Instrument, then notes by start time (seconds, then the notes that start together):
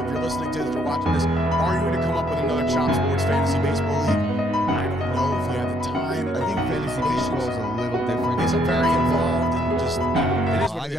grand piano
Already playing: B1 F#2 B3 D#5 F#5 B5
0.00 F#4
0.05 B3
0.16 D#5
0.31 B5
0.45 D#4 D#5
0.60 F#4
0.66 B3
0.76 D#5
0.85 F#2
0.91 B5
1.05 E1 E2 G#5
1.21 G#4
1.36 E5
1.46 B3
1.51 B5
1.66 B2 E5
1.81 G#4
1.86 B3
1.97 E5
2.12 B5
2.27 E5
2.42 G#4
2.47 B3
2.58 E5
2.68 B2
2.73 B5
2.87 F#1 F#2 G#5
3.03 G#4
3.18 E5
3.28 A#3
3.33 A#5
3.48 C#3 E5
3.63 G#4
3.68 A#3
3.78 E5
3.93 A#5
4.07 G#2 D#5
4.24 D#4
4.29 B3
4.39 D#5
4.48 D#4
4.53 B5
4.67 F#1 F#2 F#5
4.85 F#4
5.01 D#5
5.11 B3
5.17 B5
5.32 F#3 D#5
5.49 F#4
5.54 B3
5.64 D#5
5.80 B5
5.94 F#2 F#5
6.10 F#4
6.15 A#3
6.26 C#5
6.41 A#5
6.57 B1 F#5
6.72 F#4
6.87 D#5
6.97 B3
7.02 B5
7.17 F#2 D#5
7.32 F#4
7.38 B3
7.48 D#5
7.63 B5
7.78 D#5
7.94 F#4
7.99 B3
8.09 D#5
8.18 F#2
8.23 B5
8.38 E1 E2 G#5
8.53 G#4
8.68 E5
8.78 B3
8.83 B5
8.98 B2 E5
9.12 G#4
9.17 B3
9.27 E5
9.42 B5
9.56 E5
9.70 G#4
9.76 B3
9.86 E5
9.96 B2 B5
10.15 F#1 F#2 F#5
10.31 F#4
10.36 A#3
10.46 E5
10.61 A#5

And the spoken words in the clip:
If you're listening to this, you're watching this, are you going to come up with another Chop Sports fantasy baseball league? I don't know if we have the time or I think the, fantasy baseball is a little different. It's than, a very involved and just, I don't know. You It is know, what I it is.